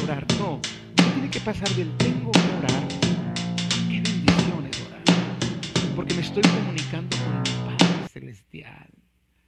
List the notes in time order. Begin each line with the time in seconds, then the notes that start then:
Already playing: G1
0.30 A1, kick, closed hi-hat
0.64 closed hi-hat
0.98 B1, snare, closed hi-hat
1.33 closed hi-hat
1.54 muted upright bass stroke
1.66 B1, closed hi-hat
2.00 kick, closed hi-hat
2.34 F#1, snare, closed hi-hat
2.69 kick, closed hi-hat
2.90 closed hi-hat
3.02 A#1, kick, closed hi-hat
3.36 closed hi-hat
3.58 closed hi-hat
3.71 A#1, closed hi-hat
4.05 closed hi-hat
4.26 muted upright bass stroke, snare
4.39 A1, kick, closed hi-hat
4.73 closed hi-hat
5.07 B1, snare, closed hi-hat
5.42 A1, kick, closed hi-hat
5.63 closed hi-hat
5.76 F#1, kick, closed hi-hat
6.10 closed hi-hat
6.43 C2, snare, closed hi-hat
6.78 closed hi-hat
7.12 B1, closed hi-hat
7.46 closed hi-hat
7.79 A1, snare, closed hi-hat